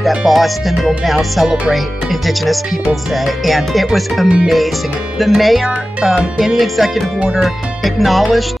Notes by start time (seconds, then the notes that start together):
Already playing: G#2 G#3 C4 F4
0.14 C4 F4 D5, high conga
0.35 G#3 C4 F4 D#5, high bongo, high conga
0.56 C2 D#4, high bongo, high conga
0.77 C5, muted steel-string acoustic guitar stroke, high bongo, high conga, low conga, claves
0.97 C4, high bongo, high conga
1.18 G1 G#3 C4 F4, high bongo, low bongo, high conga, claves
1.39 C4 D4 F4 B4, high bongo, high conga
1.60 B2 D3 G3 B3 G4, high bongo
1.81 D3 G3 B3 G4, high bongo, high conga
2.01 D3 G3 B3 G4, high bongo, high conga, claves
2.22 G2 D4, high conga
2.43 muted steel-string acoustic guitar stroke, high bongo, high conga
2.64 G4, high bongo, high conga, claves
2.84 C2 D3 G3 B3 G4, high bongo, low bongo, high conga
3.05 D3 G3 B3 C4 G4, high bongo, high conga
3.26 C3 D#3 A#3 C4 G4 C5, high bongo, high conga, claves
3.47 D#3 A#3 C4 D#4 G4, high conga
3.67 D#3 A#3 C4 G4 C5, high bongo, high conga
3.89 G2 G4 A#4, high bongo, high conga
4.10 A#4, muted steel-string acoustic guitar stroke, high bongo, high conga, low conga, claves
4.31 D#4, high bongo, high conga, low conga
4.51 D2 D#3 A#3 C4 G4 C5, high bongo, low bongo, high conga, claves
4.71 D#3 A#3 C4 G4 G#4 D5, high bongo, high conga
4.92 D3 G#3 C4 F4, high bongo, high conga
5.13 G#3 C4 F4, high bongo, high conga
5.34 D3 G#3 C4 F4, high bongo, high conga, claves
5.55 G#2 G#4, high conga
5.76 muted steel-string acoustic guitar stroke, high bongo, high conga
5.97 C5, high bongo, high conga, claves
6.17 D2 D3 G#3 C4 F4, high bongo, low bongo, high conga
6.38 G#3 C4 F4, high bongo, high conga
6.59 D3 A3 C4 F4, high bongo, high conga, claves
6.80 A3 C4 F4 C5, high conga
7.01 D3 A3 C4 F4 D5, high bongo, high conga
7.21 A1 A4, high bongo, high conga
7.42 C5, muted steel-string acoustic guitar stroke, high bongo, high conga, low conga, claves
7.63 F4, high bongo, high conga, low conga
7.83 G1 D3 A3 C4 F4, high bongo, low bongo, high conga, claves
8.04 A3 C4 F4 B4, high bongo, high conga
8.25 G3 B3 F4, high bongo, high conga
8.46 B3 F4, high bongo, high conga